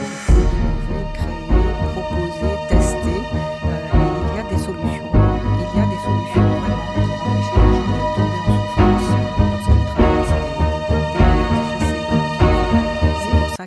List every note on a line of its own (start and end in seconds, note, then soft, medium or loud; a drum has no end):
0.00 0.08 C#3 soft
0.00 0.08 C#4 soft
0.00 cymbal swell soft
0.28 0.37 D#2 medium
0.28 0.38 D#2 medium
0.28 0.50 D#3 medium
0.28 0.50 F#3 medium
0.28 0.50 A#3 medium
0.28 0.50 D#4 medium
0.28 0.58 F#4 medium
0.28 5.10 D#5 medium
0.28 5.10 A#5 medium
0.28 taiko medium
0.28 impact medium
0.60 0.68 D#2 soft
0.60 0.68 A#3 soft
0.90 0.98 D#2 soft
0.90 0.99 D#2 soft
0.90 0.99 D#4 medium
1.20 1.28 D#2 soft
1.20 1.30 D#2 soft
1.20 1.28 A#3 soft
1.50 1.58 D#2 medium
1.50 1.59 D#2 medium
1.50 1.73 D#3 medium
1.50 1.73 F#3 medium
1.50 1.73 A#3 medium
1.50 1.72 D#4 medium
1.50 1.79 F#4 medium
1.50 taiko medium
1.80 1.88 D#2 soft
1.80 1.90 D#2 soft
1.80 1.89 A#3 soft
2.11 2.19 D#2 soft
2.11 2.20 D#2 soft
2.11 2.19 D#4 medium
2.42 2.50 D#2 soft
2.42 2.50 D#2 medium
2.42 2.50 A#3 medium
2.72 2.80 D#2 medium
2.72 2.93 D#3 medium
2.72 2.93 F#3 medium
2.72 2.94 A#3 medium
2.72 2.93 D#4 medium
2.72 3.00 F#4 medium
2.72 taiko medium
3.02 3.10 D#2 medium
3.02 3.11 D#2 medium
3.02 3.11 A#3 soft
3.32 3.40 D#2 medium
3.32 3.41 D#2 medium
3.32 3.41 D#4 soft
3.63 3.71 D#2 medium
3.63 3.71 A#3 medium
3.92 4.01 D#2 medium
3.92 4.15 D#3 medium
3.92 4.15 F#3 medium
3.92 4.15 A#3 medium
3.92 4.15 D#4 medium
3.92 4.21 F#4 medium
3.92 taiko medium
4.23 4.31 D#2 medium
4.23 4.31 A#3 medium
4.53 4.62 D#2 medium
4.53 4.61 D#4 medium
4.84 4.92 D#2 medium
4.84 4.92 A#3 medium
5.13 5.22 G#1 medium
5.13 5.22 G#2 medium
5.13 5.36 D#3 medium
5.13 5.36 F#3 medium
5.13 5.37 B3 medium
5.13 5.37 D#4 medium
5.13 5.43 F#4 medium
5.13 9.95 D#5 medium
5.13 9.98 B5 medium
5.13 taiko medium
5.45 5.53 G#1 medium
5.45 5.53 G#2 medium
5.45 5.53 B3 medium
5.74 5.83 G#1 medium
5.74 5.82 G#2 medium
5.74 5.83 D#4 medium
6.04 6.13 G#1 medium
6.04 6.14 G#2 medium
6.04 6.12 B3 medium
6.34 6.43 G#1 medium
6.34 6.44 G#2 medium
6.34 6.57 D#3 medium
6.34 6.57 F#3 medium
6.34 6.57 B3 medium
6.34 6.57 D#4 medium
6.34 6.63 F#4 medium
6.34 taiko medium
6.65 6.74 G#1 medium
6.65 6.74 G#2 medium
6.65 6.73 B3 medium
6.96 7.04 G#1 medium
6.96 7.04 G#2 medium
6.96 7.04 D#4 medium
7.26 7.35 G#1 medium
7.26 7.34 G#2 medium
7.26 7.34 B3 medium
7.56 7.66 G#1 medium
7.56 7.64 G#2 medium
7.56 7.78 D#3 medium
7.56 7.77 F#3 medium
7.56 7.78 B3 medium
7.56 7.77 D#4 medium
7.56 7.85 F#4 medium
7.56 taiko loud
7.87 7.96 G#1 medium
7.87 7.95 G#2 medium
7.87 7.95 B3 medium
8.17 8.26 G#1 medium
8.17 8.25 G#2 medium
8.17 8.26 D#4 medium
8.47 8.56 G#1 medium
8.47 8.55 G#2 medium
8.47 8.56 B3 medium
8.78 8.86 G#1 loud
8.78 8.86 G#2 loud
8.78 8.99 D#3 medium
8.78 8.99 F#3 medium
8.78 8.99 B3 medium
8.78 8.99 D#4 medium
8.78 9.06 F#4 loud
8.78 taiko medium
9.08 9.17 G#1 medium
9.08 9.16 G#2 medium
9.08 9.16 B3 medium
9.08 taiko high medium
9.38 9.46 G#1 medium
9.38 9.46 G#2 medium
9.38 9.46 D#4 medium
9.38 taiko low-mid loud
9.68 9.77 G#1 medium
9.68 9.76 G#2 medium
9.68 9.77 B3 medium
9.68 taiko low loud
9.98 10.07 D#2 loud
9.98 10.07 D#2 medium
9.98 10.21 D#3 medium
9.98 10.21 F#3 medium
9.98 10.20 A#3 medium
9.98 10.20 D#4 medium
9.98 10.27 F#4 loud
9.98 13.56 D#5 medium
9.98 13.56 A#5 medium
9.98 taiko medium
10.29 10.37 D#2 medium
10.29 10.38 A#3 medium
10.59 10.67 D#2 medium
10.59 10.68 D#2 medium
10.59 10.68 D#4 medium
10.89 10.97 D#2 medium
10.89 10.98 D#2 medium
10.89 10.98 A#3 medium
11.19 11.28 D#2 loud
11.19 11.28 D#2 medium
11.19 11.42 D#3 medium
11.19 11.42 F#3 medium
11.19 11.41 A#3 medium
11.19 11.41 D#4 medium
11.19 11.48 F#4 loud
11.19 taiko medium
11.50 11.58 D#2 medium
11.50 11.59 A#3 medium
11.80 11.88 D#2 medium
11.80 11.89 D#2 medium
11.80 11.89 D#4 medium
12.10 12.19 D#2 medium
12.10 12.18 A#3 medium
12.40 12.49 D#2 loud
12.40 12.49 D#2 medium
12.40 12.62 D#3 medium
12.40 12.62 F#3 medium
12.40 12.63 A#3 medium
12.40 12.63 D#4 medium
12.40 12.69 F#4 loud
12.40 taiko loud
12.71 12.79 D#2 medium
12.71 12.80 D#2 medium
12.71 12.79 A#3 medium
13.02 13.10 D#2 medium
13.02 13.10 D#4 medium
13.32 13.40 D#2 medium
13.32 13.40 A#3 medium